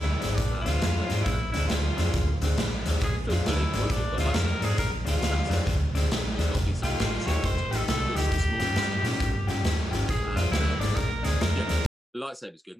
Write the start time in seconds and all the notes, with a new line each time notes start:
Already playing: D2 E4
0.20 G#1 A#2 G#3 C4 D4, snare, closed hi-hat
0.35 A#1 D4, kick, snare, closed hi-hat
0.61 C4 F4
0.65 D2 A#2 G#3 D4, snare, closed hi-hat
0.82 F2, snare, closed hi-hat
1.09 G#2 A#2 G#3 C4 D4, snare, closed hi-hat
1.23 A#1 E4, kick, snare, closed hi-hat
1.52 D2 A#2 G#3 C4 D4 E4, snare, closed hi-hat
1.68 D2 F4, snare, closed hi-hat
1.98 F2 A#2 G#3 C4 D4, snare, closed hi-hat
2.14 D2, kick, snare, closed hi-hat
2.41 D2 A#2 G#3 C4 D4, snare, closed hi-hat
2.57 A#1, snare, closed hi-hat
2.86 D#2 A#2 G#3 C4 D4, snare, closed hi-hat
3.01 A#1 G#4, kick, snare, closed hi-hat
3.29 F2 A#2 G#3 C4 D4 F4, snare, closed hi-hat
3.46 D2 E4, snare, closed hi-hat
3.73 G#1 A#2 G#3 C4 D4, snare, closed hi-hat
3.90 A#1 D4, kick, snare, closed hi-hat
4.17 D2 A#2 G#3 C4 D4 F4, snare, closed hi-hat
4.34 F2 A#4, snare, closed hi-hat
4.61 G#2 A#2 G#3 C4 D4 G#4, snare, closed hi-hat
4.78 A#1 A#4, kick, snare, closed hi-hat
5.05 D2 A#2 G#3 C4 D4 F4, snare, closed hi-hat
5.21 D2, snare, closed hi-hat
5.48 F2 A#2 G#3 C4 D4, snare, closed hi-hat
5.67 D2, kick, snare, closed hi-hat
5.94 D2 A#2 G#3 C4 D4, snare, closed hi-hat
6.10 A#1, snare, closed hi-hat
6.38 D#2 A#2 G#3 C4 D4, snare, closed hi-hat
6.55 F1, kick, snare, closed hi-hat
6.82 C2 F3 A3 D#4 F4 G4, snare, closed hi-hat
6.99 A1, snare, closed hi-hat
7.26 D#2 F3 A3 D#4 G4 C#5, snare, closed hi-hat
7.44 F1 C5, kick, snare, closed hi-hat
7.71 A1 F3 A3 D#4 G4 A4, snare, closed hi-hat
7.88 C2 A4, snare, closed hi-hat
8.15 D2 F3 A3 D#4 G4, snare, closed hi-hat
8.32 D#2, kick, snare, closed hi-hat
8.59 G2 D#3 C#4 F4 G4, snare, closed hi-hat
8.76 G2, snare, closed hi-hat
9.03 A#2 D#3 C#4 F4 G4, snare, closed hi-hat
9.20 G2, kick, snare, closed hi-hat
9.47 G2 D#3 C#4 F4 G4, snare, closed hi-hat
9.63 D#2, snare, closed hi-hat
9.91 G#1 D#3 C#4 F4 G4, snare, closed hi-hat
10.09 A#1 G#4, kick, snare, closed hi-hat
10.35 F2 A#2 G#3 C4 D4 F4, snare, closed hi-hat
10.51 D2 E4, snare, closed hi-hat
10.79 G#1 A#2 G#3 C4 D4, snare, closed hi-hat
10.96 A#1 A#4, kick, snare, closed hi-hat
11.23 D2 A#2 G#3 C4 D4 G#4, snare, closed hi-hat
11.41 F2 A#4, snare, closed hi-hat
11.67 D#2 A#2 G#3 C4 D4, snare, closed hi-hat